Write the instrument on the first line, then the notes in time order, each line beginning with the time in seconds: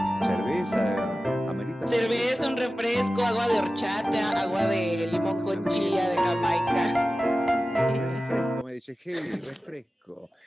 grand piano
Already playing: G2 D5 A5 A#5
0.20 G3 A3 A#3 G5
0.72 G3 A3 A#3 E5
0.97 D5
1.25 C3 E4 C5
1.82 A#3 C4 E4
2.38 A#3 C4 E4
2.94 G2 C6
2.98 G5
3.21 A#5
3.50 A#3 D4 G4 A5
4.04 A#3 D4 G4 G5
4.32 F5
4.59 A2 E5
5.12 F3 D4 E4
5.65 F3 D4 E4 D5
5.92 G5
6.17 A#2 C#5 A#5
6.43 A5
6.67 A#3 C#4 F4 G5
6.95 F5
7.19 A#3 E5
7.24 C#4 F4
7.48 F5
7.75 C3 A#4 E5
8.30 A#3 C4 E4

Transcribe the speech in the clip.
cerveza, amerita cerveza. un refresco, agua de horchata, agua de limón con chía de Jamaica. Refresco, me dice Heavy, refresco.